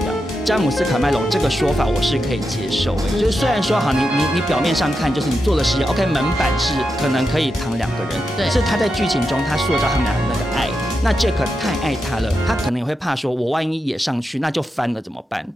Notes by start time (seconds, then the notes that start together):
Already playing: D#3 A3 F4 G#4
0.01 F2 F3 A3 D#4 G#4, kick, ride
0.06 A4
0.22 C4
0.28 C#2 F3 A3 D#4 G#4, kick, hi-hat pedal, ride
0.34 D#4
0.46 F3 A3 C4 D#4 F#4 G#4, ride
0.57 C2 F3 A3 D#4, kick, ride
0.61 G#4
0.77 C5
0.85 A#1 F3 A3 D#4 G#4, kick, snare, hi-hat pedal, ride
0.90 B4
1.02 G#4, kick, ride
1.12 A1 F3 A3 D#4 G#4, kick, ride
1.17 A4
1.29 G#4, snare
1.40 G#1 F3 A3 D#4 G#4, kick, hi-hat pedal, ride
1.44 G4
1.57 F#4, ride
1.68 F1 F3 A3 D#4 G#4, kick, ride
1.72 F4
1.96 A1 F3 A3 D#4 G#4, kick, hi-hat pedal, ride
2.13 F3 A#3 C4 C#4 G#4
2.23 A#1 A#3 C4 C#4 G#4, kick, ride
2.27 C5
2.41 snare
2.51 G#1 A#3 C#4 G#4 C5, kick, hi-hat pedal, ride
2.68 F3 A3 C4 D#4 G#4, ride
2.79 F1 D#3 F3 A3 D#4 F4
2.83 G#4
2.97 snare
3.07 C2 F3 A3 D#4 G#4, snare, hi-hat pedal
3.25 muted upright bass stroke, kick, crash
3.35 A#1 C#3 F3 G#3 A#3 C4 C#4 F4 G#4 C5 C#5, kick
3.53 muted upright bass stroke
3.62 A#2 G#3 A#3 C#4 F4 G#4 C5 F5, kick, hi-hat pedal, ride
3.80 ride
3.90 G#2 C#3 F3 G#3 A#3 C#4 F4 C5 C#5 G#5, kick, ride
3.94 G#4 C5
4.07 C#3 F3 G#3 F4 C5 C#5 G#5
4.19 F2 A#3 C#4 G#4 C5, kick, hi-hat pedal, ride
4.34 G#3 C#4 F4 G#4 C5 F5, ride
4.46 D#2 D#3 F#3 A#3 C#4 F4 F#4 A#4 F5, kick, ride
4.50 F4
4.63 F#3 A#3 C#4 D#4 F#4 A#4 D#5, snare, ride
4.75 D2 D#3 F#3 C#4 F4, hi-hat pedal
4.85 snare
4.92 snare, ride
5.03 C#2 D#3 F#3 C#4 F4, kick
5.20 snare
5.31 C2 D#3 F#3 C#4 F4, kick, hi-hat pedal, ride
5.48 ride
5.59 A#1 A#2 G#3 A#3 C#4 F4 G#4 C5 F5, kick, ride
5.87 B1 C#3 F3 G#3 A#3 C#4 F4 G#4 C5 C#5 G#5, kick, hi-hat pedal, ride
6.14 C2 F3 G#3 A#3 C4 C#4 G#4 C5 C#5 F5 C6, kick, ride
6.32 F3 G#3 C4 G#4 C#5 F5 C6, kick, crash
6.42 A#1 A#3 C#4 G#4 C5, hi-hat pedal
6.60 C#3 F3 G#3 F4 C5 C#5 G#5, ride
6.71 C#2 C#3 F3 G#3 A#3 C#4 F4 G#4 C5 C#5 G#5, kick, ride
6.88 G#3 C#4 F4 G#4 C5 F5, snare
6.98 G#2 A#3 C#4 G#4 C5, kick, hi-hat pedal, ride
7.08 snare
7.17 snare
7.26 A#2 A#3 C#4 G#4 C5, kick, ride
7.54 C3 A#3 C#4 G#4 C5, kick, hi-hat pedal, ride
7.71 muted upright bass stroke, ride
7.82 A#2 D#3 F#3 A#3 C#4 D#4 F4 F#4 A#4 D#5, kick, ride
8.10 G#2 D#3 F#3 A#3 C#4 F4 F#4 A#4 F#5, kick, hi-hat pedal, ride
8.28 ride
8.38 F#2 C#3 D#3 F#3 A#3 C#4 F4 F#4 C#5 F5 A#5, kick
8.55 C#3 F#3 A#3 F#4 C#5 F5 A#5, kick, crash
8.66 F2 D#3 F#3 C#4 F4, hi-hat pedal
8.84 A#3 C#4 F4 F#4 A#4 F#5, ride
8.94 D#2 D#3 F#3 A#3 C#4 F4 F#4, kick, ride
8.98 A#4 F#5
9.10 muted upright bass stroke
9.21 C#2 C#3 D#3 F#3 A#3 C#4 F4 C#5 F5, kick, hi-hat pedal, ride
9.25 F#4 A#5
9.39 ride
9.49 F#1 D#3 F#3 A#3 C#4 F4 A#4 F5 F#5 C#6, kick, ride
9.69 F#3 A#3 C#4 A#4 F5 F#5 C#6
9.78 G#1 D#3 F#3 C#4 F4, kick, hi-hat pedal, ride
9.95 C#3 F#3 A#3 F#4 C#5 F5 A#5, kick, ride
10.06 A#1 C#3 F3 G#3 A#3 C4 C#4 F4 G#4 C5 C#5, kick, ride
10.34 G#1 G#3 A#3 C#4 F4 G#4 C5 F5, kick, hi-hat pedal, ride
10.51 snare, ride
10.62 A#1 C#3 F3 G#3 A#3 C#4 F4 G#4 C5 C#5 G#5, kick, ride
10.72 snare
10.79 snare, ride
10.90 C2 A#3 C#4 G#4 C5, kick, hi-hat pedal, ride
11.07 C#3 F3 A#3 G#4 C#5 F5 A#5, ride
11.18 C#2 C#3 F3 G#3 A#3 C#4 F4 G#4 C5 C#5 G#5, kick, ride
11.35 kick
11.46 D2 A#3 C#4 G#4 C5, kick, hi-hat pedal, ride
11.63 snare, ride
11.74 C#2 A#3 C#4 G#4 C5, kick, ride
11.84 snare
11.93 snare
12.02 C#2 A#3 C#4 G#4 C5, kick, hi-hat pedal, ride
12.19 muted upright bass stroke, kick, ride
12.30 F2 D#3 F3 A3 C4 D#4 F4 G#4, kick, ride
12.34 A4 C5 F5
12.48 kick
12.58 F#2 C3 D#3 F3 G#3 A3 D#4 G#4, kick, hi-hat pedal, ride
12.62 D#4 A4 C5 G#5